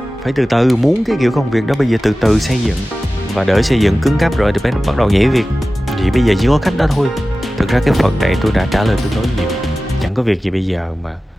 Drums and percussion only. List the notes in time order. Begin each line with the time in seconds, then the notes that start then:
0.70 finger snap
1.74 finger snap
2.25 kick, snare, closed hi-hat, crash
2.51 closed hi-hat
2.65 kick
2.77 snare, closed hi-hat
3.03 kick, closed hi-hat
3.29 snare, closed hi-hat
3.55 kick, closed hi-hat
3.68 closed hi-hat
3.81 snare, closed hi-hat
4.07 closed hi-hat
4.20 closed hi-hat
4.32 kick, snare, closed hi-hat
4.58 closed hi-hat
4.72 kick
4.84 snare, closed hi-hat
5.10 kick, closed hi-hat
5.36 snare, closed hi-hat
5.62 kick, closed hi-hat
5.75 closed hi-hat
5.88 snare, closed hi-hat
6.14 kick, closed hi-hat
6.27 closed hi-hat
6.39 kick, snare, closed hi-hat
6.65 snare, closed hi-hat
6.79 kick
6.91 snare, closed hi-hat, tambourine
7.17 kick, snare, closed hi-hat
7.43 snare, closed hi-hat
7.69 kick, snare, closed hi-hat
7.82 closed hi-hat
7.95 snare, closed hi-hat, tambourine
8.20 snare, closed hi-hat
8.34 snare, closed hi-hat
8.46 kick, snare, closed hi-hat
8.60 snare
8.72 snare, closed hi-hat
8.86 kick, snare
8.98 snare, closed hi-hat, tambourine
9.12 snare
9.24 kick, snare, closed hi-hat
9.38 snare
9.50 snare, closed hi-hat
9.63 snare
9.76 closed hi-hat
9.89 closed hi-hat
10.01 kick, snare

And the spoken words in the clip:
phải từ từ muốn cái kiểu công việc đó bây giờ từ từ xây dựng và đợi xây dựng cứng cáp rồi thì phải bắt đầu nhảy việc. Thì bây giờ chỉ có cách đó thôi. Thực ra cái phần này tôi đã trả lời tương đối nhiều rồi. Chẳng có việc gì bây giờ mà